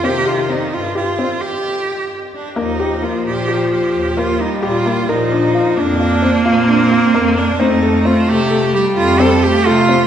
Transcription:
X:1
M:11/8
L:1/16
Q:1/4=131
K:Eblyd
V:1 name="Ambient pad"
z16 z6 | z16 z6 | z16 z6 | [Gfa]16- [Gfa]6 |]
V:2 name="Cello"
G2 F2 E2 F2 F4 G6 z2 D2 | E4 F2 G4 G4 F2 E2 F4 | E6 D6 C8 D2 | E4 F2 G4 G2 F2 A2 G2 F4 |]
V:3 name="Felt piano"
C2 G2 C4 G2 C2 z8 z2 | B,2 G2 B,4 G4 z2 B,4 G2 B,2 | B2 D2 F2 D2 F2 C2 F2 D2 F2 B,4 | C2 A2 C4 A4 z2 C4 A2 C2 |]
V:4 name="Viola" clef=bass
E,8- E,3 z8 z3 | F,16 G,6 | F,6 B,16 | A,8- A,2 G,6 A,6 |]
V:5 name="Bass clarinet" clef=bass
C,6 G,,4- G,, z8 z3 | E,,6 B,,6 E,,6 B,,4 | B,,6 F,,6 B,,6 F,,4 | F,,6 C,6 F,,6 C,4 |]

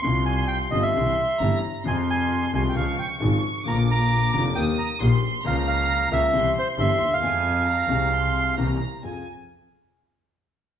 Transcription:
X:1
M:4/4
L:1/16
Q:1/4=134
K:Fm
V:1 name="Violin section"
c'8 c'4 b4 | c'8 d'8 | =d'8 e'4 c'4 | b8 c'8 |
a4 b4 c'4 b4 | a2 z12 z2 |]
V:2 name="Bandoneon"
c'2 a2 g2 e =e6- e z2 | a2 a4 a3/2 g/2 f2 g2 z4 | b2 b4 b2 g2 b2 z4 | f2 f4 =e4 c2 e3 f- |
f12 z4 | z16 |]
V:3 name="Grand piano" clef=bass
[C,,C,F,G,F]6 [G,,,G,,C,F,G,F]2 [C,,C,=E,G,=E]2 z2 [G,,,G,,C,E,G,E]2 z2 | [F,,C,F,A,F]6 [C,,C,F,A,F]2 [D,,D,F,A,F]2 z2 [A,,,A,,D,F,A,F]2 z2 | [B,,,B,,=D,F,B,F]6 [F,,,F,,D,F,B,F]2 [E,,E,G,B,G]2 z2 [B,,,B,,E,G,B,G]2 z2 | [D,,D,F,B,F]6 [D,,D,F,B,F]2 [C,,C,=E,G,CG]2 z2 [G,,,G,,E,G,CG]2 z/2 =D,,/2 _E,,/2 =E,,/2 |
[F,,F,A,CA]6 [C,,C,F,A,CA]6 [C,,C,=E,B,CG]2 z2 | [F,,CFA]2 z12 z2 |]
V:4 name="Double bass" clef=bass
C,,6 G,,,2 C,,2 z2 G,,,2 z2 | F,,6 C,,2 D,,2 z2 A,,,2 z2 | B,,,6 F,,,2 E,,2 z2 B,,,2 z2 | D,,6 D,,2 C,,2 z2 G,,,2 E,,2 |
F,,6 C,,6 C,,2 z2 | F,,2 z12 z2 |]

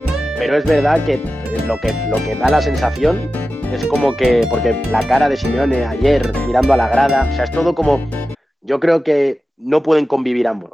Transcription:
X:1
M:4/4
L:1/8
Q:"Swing" 1/4=201
K:Dm
V:1 name="Steel-string acoustic guitar"
d4 e3 z | z c e2 f2 g2 | e2 d c3 z2 | z B d2 e f3 |
e d3 A3 z | z A c2 d3 f- | f6- f z |]
V:2 name="Steel-string acoustic guitar"
[D,F,CDA] z [D,F,CDA] z [D,F,CDA] z [D,F,CDA] [CDA] | [D,F,CDA] z [D,F,CDA] z [D,F,CDA] z [D,F,CDA] [CDA] | [D,F,CDA] z [D,F,CDA] z [D,F,CDA] z [D,F,CDA] [CDA] | [D,F,B,DG] z [D,F,B,DG] z [D,F,B,DG] z [D,F,B,DG] [B,DG] |
[D,F,B,DG] z [D,F,B,DG] z [D,F,B,DG] z [D,F,B,DG] [B,DG] | [D,F,B,DG] z [D,F,B,DG] z [D,F,B,DG] z [D,F,B,DG] [B,DG] | [D,F,CDA] z [D,F,CDA] z [D,F,CDA] z [D,F,CDA] [CDA] |]
V:3 name="Upright bass" clef=bass
D,,4 A,,,4 | D,,4 A,,,4 | D,,4 A,,,4 | G,,,4 D,,4 |
G,,,4 D,,4 | G,,,4 D,,4 | D,,4 A,,,4 |]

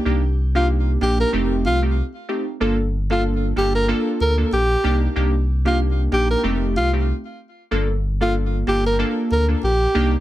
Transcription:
X:1
M:4/4
L:1/16
Q:"Swing 16ths" 1/4=94
K:Gm
V:1 name="Alto saxophone"
z3 F z2 G B z2 F z4 z | z3 F z2 G B z2 B z G3 z | z3 F z2 G B z2 F z4 z | z3 F z2 G B z2 B z G3 z |]
V:2 name="Synth keys"
[B,DEG] z2 [B,DEG]3 [B,DEG]2 [A,CEG]3 [A,CEG] z2 [A,CEG] z | [B,DFA] z2 [B,DFA]3 [B,DFA]2 [B,DFA]3 [B,DFA] z2 [B,DEG]2 | [B,DEG] z2 [B,DEG]3 [B,DEG]2 [A,CEG]3 [A,CEG] z4 | [B,DFA] z2 [B,DFA]3 [B,DFA]2 [B,DFA]3 [B,DFA] z2 [B,DEG]2 |]
V:3 name="Sub bass" clef=bass
C,,6 B,,,2 F,,,2 C,,3 z3 | G,,,6 G,,,3 z D,,2 B,,,2 C,,2 | C,,6 B,,,2 F,,,2 C,,3 z3 | G,,,6 G,,,3 z D,,2 B,,,2 C,,2 |]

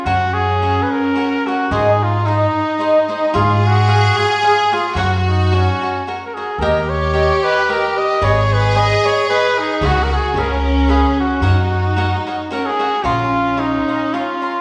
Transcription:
X:1
M:3/4
L:1/16
Q:"Swing" 1/4=111
K:F#
V:1 name="Cavaquinho"
[FAcf]2 z2 [FAcf]2 z2 [FAcf]2 [FAcf]2 | [DG^Bd]2 z2 [DGBd]2 z2 [DGBd]2 [DGBd]2 | [EGce]2 z2 [EGce]2 [EGce]2 [EGce]2 [EGce]2 | [FAcf]2 z2 [FAcf]2 [FAcf]2 [FAcf]2 [FAcf]2 |
[=GAd=g]2 z2 [GAdg]2 [GAdg]2 [GAdg]2 z2 | [GBdg]2 z2 [GBdg]2 [GBdg]2 [GBdg]2 z2 | [GBcf]2 z2 [GBce]2 z2 [GBce]2 z2 | [FAcf]2 z2 [FAcf]2 [FAcf]2 [FAcf]2 [FAcf]2 |
[K:Bbm] [dfbc']2 z2 [dfbc']2 [dfbc']2 [dfbc']2 [dfbc']2 |]
V:2 name="Trumpet"
F2 G3- G/2 B/2 A4 F2 | G2 E2 D6 D2 | E2 F4 G4 E2 | F2 D2 C4 z3/2 A/2 G2 |
A2 c4 B2 A2 d2 | c2 B2 d2 c2 B2 D2 | F3/2 A/2 G2 A4 G2 F2- | F8 A G3 |
[K:Bbm] F4 E4 F4 |]
V:3 name="Violin section"
C12 | D12 | G12 | F8- F2 z2 |
=G12 | G12 | F4 C8 | D8 C2 F2 |
[K:Bbm] D12 |]
V:4 name="Upright bass" clef=bass
F,,8 z4 | G,,8 z4 | G,,8 z4 | F,,8 z4 |
D,,8 z4 | G,,,8 z4 | C,,4 C,,8 | F,,8 z4 |
[K:Bbm] B,,,8 z4 |]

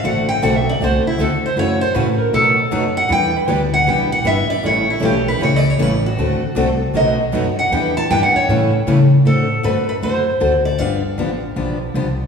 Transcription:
X:1
M:4/4
L:1/16
Q:"Swing" 1/4=156
K:Em
V:1 name="Steel-string acoustic guitar"
f2 g2 (3f2 e2 d2 c2 E2 A2 c2 | ^c2 =c2 B2 _B2 A4 z2 f2 | g2 B2 d2 f2 g2 f2 e2 d2 | ^c2 E2 G2 B2 (3c2 d2 c2 B2 F2- |
F4 z4 ^d6 f2 | g2 a2 (3g2 f2 ^c2- c2 z6 | A4 B2 B2 c6 d2 | =f12- f2 z2 |]
V:2 name="Steel-string acoustic guitar"
[D,A,CFA]2 z2 [D,A,CFA] z3 [D,A,CFA]2 z2 [D,A,CFA] z3 | [F,^CEA]2 z2 [F,CEA] z3 [B,,^D,F,B,^DA]2 z2 [B,,D,F,B,DA] z3 | [E,G,DEB]2 z2 [E,G,DEB] z3 [E,G,DEB]2 z2 [E,G,DEB] z3 | [E,G,^CEA]2 z2 [E,G,CEA] z3 [E,G,CEA]2 z2 [E,G,CEA] z3 |
[D,A,CFA]2 z2 [D,A,CFA] z3 [B,,^D,F,B,^DA]2 z2 [B,,D,F,B,DA] z3 | [E,G,DEB]2 z2 [E,G,DEB] z3 [E,G,^CEA]2 z2 [E,G,CEA] z3 | z16 | z16 |]
V:3 name="Steel-string acoustic guitar"
[D,A,CFA]2 z2 [D,A,CFA] z3 [D,A,CFA]2 z2 [D,A,CFA] z3 | [^C,E,A,^CF]2 z2 [C,E,A,CF] z3 [B,,F,A,^DF]2 z2 [B,,F,A,DF] z3 | [E,B,DG]2 z2 [E,B,DG] z3 [E,B,DG]2 z2 [E,B,DG] z3 | [^C,E,A,^CG]2 z2 [C,E,A,CG] z3 [C,E,A,CG]2 z2 [C,E,A,CG] z3 |
[D,A,CFA]2 z2 [D,A,CFA] z3 [B,,F,A,^DF]2 z2 [B,,F,A,DF] z3 | [E,B,DG]2 z2 [E,B,DG] z3 [^C,E,A,^CG]2 z2 [C,E,A,CG] z3 | [D,A,CFA]2 z2 [D,A,CFA] z3 [D,A,CFA]2 z2 [D,A,CFA] z3 | [D,=F,B,DG]2 z2 [D,F,B,DG] z3 [D,F,B,DG]2 z2 [D,F,B,DG] z3 |]
V:4 name="Upright bass" clef=bass
A,,,4 B,,,4 C,,2 z2 D,,2 z2 | F,,4 A,,4 B,,4 F,,4 | E,,4 D,,4 B,,,4 G,,,2 z2 | A,,,4 B,,,4 ^C,,4 A,,,4 |
D,,2 z2 C,,4 B,,,4 F,,2 z2 | E,,4 G,,2 z2 A,,4 ^C,4 | A,,4 G,,4 F,,4 D,,4 | G,,,4 A,,,4 B,,,4 C,,4 |]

